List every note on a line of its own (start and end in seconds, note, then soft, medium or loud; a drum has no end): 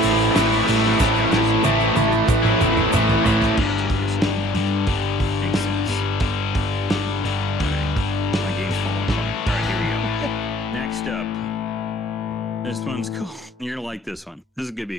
0.00 0.28 A1 loud
0.00 0.33 A2 loud
0.00 0.34 A2 medium
0.00 0.34 E3 loud
0.00 0.34 E3 medium
0.00 0.34 A3 loud
0.00 0.34 A3 medium
0.00 open hi-hat medium
0.00 shaker medium
0.05 0.36 C4 medium
0.05 0.36 E4 medium
0.19 shaker soft
0.34 0.60 A1 loud
0.34 0.83 A2 loud
0.34 0.65 E3 loud
0.34 0.53 A3 loud
0.34 0.51 C4 loud
0.34 0.49 E4 loud
0.34 snare loud
0.34 open hi-hat medium
0.34 shaker loud
0.50 0.66 A3 medium
0.50 0.67 C4 medium
0.50 0.67 E4 medium
0.50 shaker soft
0.66 0.92 A1 medium
0.66 0.99 A2 medium
0.66 0.98 E3 medium
0.66 0.84 A3 medium
0.66 0.83 C4 medium
0.66 0.81 E4 medium
0.66 open hi-hat medium
0.66 shaker medium
0.83 0.99 A3 medium
0.83 1.00 C4 medium
0.83 1.00 E4 medium
0.83 snare soft
0.98 1.24 A1 loud
0.98 1.61 A2 loud
0.98 1.29 E3 loud
0.98 1.31 A3 loud
0.98 1.32 C4 loud
0.98 1.32 E4 loud
0.98 kick loud
0.98 snare medium
0.98 shaker loud
1.16 shaker soft
1.31 1.56 A1 medium
1.31 1.62 E3 medium
1.31 1.48 A3 medium
1.31 1.47 C4 medium
1.31 1.45 E4 medium
1.31 snare medium
1.31 shaker medium
1.46 1.63 A3 medium
1.46 1.64 C4 medium
1.46 1.65 E4 medium
1.46 shaker soft
1.62 1.89 A1 medium
1.62 2.12 A2 loud
1.62 1.95 E3 loud
1.62 1.81 A3 loud
1.62 1.80 C4 loud
1.62 1.77 E4 loud
1.62 high tom medium
1.62 shaker loud
1.79 1.96 C4 medium
1.79 1.96 E4 medium
1.79 shaker soft
1.83 1.95 A3 medium
1.96 2.21 A1 loud
1.96 2.28 A2 medium
1.96 2.28 E3 medium
1.96 2.28 A3 medium
1.96 muted overdriven electric guitar stroke soft
1.96 high tom medium
1.96 shaker medium
2.12 shaker soft
2.28 2.52 A1 loud
2.28 2.92 A2 loud
2.28 2.92 E3 loud
2.28 2.93 A3 loud
2.28 kick loud
2.28 mid tom medium
2.28 shaker loud
2.43 2.58 A3 medium
2.43 2.60 C4 medium
2.43 2.60 E4 medium
2.43 mid tom medium
2.43 shaker soft
2.58 2.85 A1 loud
2.58 2.90 E3 medium
2.58 2.91 A3 medium
2.58 2.92 C4 medium
2.58 2.93 E4 loud
2.58 mid tom loud
2.58 shaker medium
2.77 mid tom medium
2.77 shaker soft
2.91 3.17 A1 medium
2.91 3.40 A2 medium
2.91 3.22 E3 medium
2.91 3.09 A3 loud
2.91 3.07 C4 loud
2.91 3.05 E4 loud
2.91 mid tom loud
2.91 shaker loud
3.07 3.24 A3 medium
3.07 3.24 C4 medium
3.07 3.26 E4 medium
3.07 floor tom medium
3.07 shaker soft
3.24 3.50 A1 medium
3.24 3.55 A2 medium
3.24 3.55 E3 medium
3.24 3.42 A3 medium
3.24 3.41 C4 medium
3.24 3.39 E4 medium
3.24 floor tom loud
3.24 shaker medium
3.40 3.56 A3 medium
3.40 3.56 C4 medium
3.40 3.55 E4 medium
3.40 floor tom loud
3.40 shaker soft
3.56 3.87 G1 medium
3.56 4.21 G2 medium
3.56 4.21 D3 medium
3.56 4.22 G3 medium
3.56 kick loud
3.56 crash medium
3.89 4.19 G1 medium
3.89 kick medium
3.89 open hi-hat soft
4.21 4.52 G1 medium
4.21 4.53 G2 medium
4.21 4.53 D3 medium
4.21 4.54 G3 medium
4.21 snare loud
4.21 open hi-hat medium
4.54 4.87 G2 medium
4.54 4.85 G2 medium
4.54 4.87 D3 medium
4.54 4.88 G3 medium
4.54 open hi-hat soft
4.87 5.18 G1 medium
4.87 5.53 G2 medium
4.87 5.54 D3 medium
4.87 5.55 G3 loud
4.87 kick loud
4.87 open hi-hat medium
5.20 5.50 G1 medium
5.20 kick medium
5.20 open hi-hat soft
5.54 5.84 G1 medium
5.54 5.87 G2 medium
5.54 5.87 D3 medium
5.54 5.89 G3 medium
5.54 snare loud
5.54 open hi-hat medium
5.87 6.18 G1 medium
5.87 6.20 G2 medium
5.87 6.20 D3 medium
5.87 6.21 G3 medium
5.87 open hi-hat soft
6.20 6.52 G1 medium
6.20 6.89 G2 medium
6.20 6.90 D3 medium
6.20 6.90 G3 medium
6.20 kick loud
6.20 open hi-hat medium
6.55 6.87 G1 medium
6.55 kick medium
6.55 open hi-hat medium
6.90 7.22 G1 medium
6.90 7.24 G2 medium
6.90 7.24 D3 medium
6.90 7.25 G3 medium
6.90 snare loud
6.90 open hi-hat medium
7.24 7.57 G1 medium
7.24 7.58 G2 medium
7.24 7.59 D3 medium
7.24 7.59 G3 medium
7.24 open hi-hat soft
7.59 7.93 D2 medium
7.59 8.32 G2 medium
7.59 8.33 D3 medium
7.59 8.33 G3 loud
7.59 kick medium
7.59 open hi-hat medium
7.97 8.30 G1 medium
7.97 kick medium
7.97 open hi-hat soft
8.32 8.67 G1 medium
8.32 8.70 G2 medium
8.32 8.70 D3 medium
8.32 8.71 G3 medium
8.32 snare medium
8.32 open hi-hat medium
8.69 9.05 G1 medium
8.69 9.06 G2 medium
8.69 9.07 D3 medium
8.69 9.07 G3 medium
8.69 open hi-hat soft
9.08 9.30 A1 medium
9.08 9.45 A2 medium
9.08 9.47 E3 medium
9.08 9.49 A3 medium
9.08 kick medium
9.08 snare medium
9.45 13.18 A1 medium
9.45 13.20 A2 medium
9.45 13.22 E3 medium
9.45 kick medium
9.45 crash medium
9.49 13.24 A3 medium